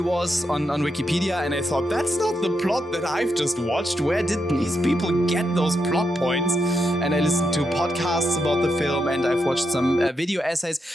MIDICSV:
0, 0, Header, 1, 4, 480
1, 0, Start_track
1, 0, Tempo, 500000
1, 9675, End_track
2, 0, Start_track
2, 0, Title_t, "Synth texture"
2, 0, Program_c, 0, 99
2, 0, Note_on_c, 0, 86, 81
2, 9675, Note_off_c, 0, 86, 0
2, 9675, End_track
3, 0, Start_track
3, 0, Title_t, "Ambient pad"
3, 0, Program_c, 1, 92
3, 0, Note_on_c, 1, 65, 70
3, 0, Note_on_c, 1, 69, 76
3, 0, Note_on_c, 1, 72, 76
3, 3312, Note_on_c, 1, 53, 90
3, 4406, Note_off_c, 1, 72, 0
3, 4563, Note_on_c, 1, 81, 91
3, 4564, Note_on_c, 1, 74, 79
3, 6419, Note_on_c, 1, 79, 78
3, 6704, Note_on_c, 1, 71, 89
3, 7188, Note_off_c, 1, 69, 0
3, 7197, Note_off_c, 1, 81, 0
3, 8879, Note_off_c, 1, 71, 0
3, 8885, Note_off_c, 1, 53, 0
3, 9146, Note_on_c, 1, 69, 77
3, 9675, Note_off_c, 1, 65, 0
3, 9675, Note_off_c, 1, 69, 0
3, 9675, Note_off_c, 1, 74, 0
3, 9675, Note_off_c, 1, 79, 0
3, 9675, End_track
4, 0, Start_track
4, 0, Title_t, "Cello section"
4, 0, Program_c, 2, 48
4, 0, Note_on_c, 2, 41, 83
4, 3268, Note_off_c, 2, 41, 0
4, 3300, Note_on_c, 2, 41, 82
4, 6023, Note_off_c, 2, 41, 0
4, 6072, Note_on_c, 2, 41, 75
4, 8837, Note_off_c, 2, 41, 0
4, 8875, Note_on_c, 2, 41, 67
4, 9675, Note_off_c, 2, 41, 0
4, 9675, End_track
0, 0, End_of_file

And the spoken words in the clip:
was on on Wikipedia, and I thought that's not the plot that I've just watched. Where did these people get those plot points? And I listened to podcasts about the film, and I've watched some uh, video essays.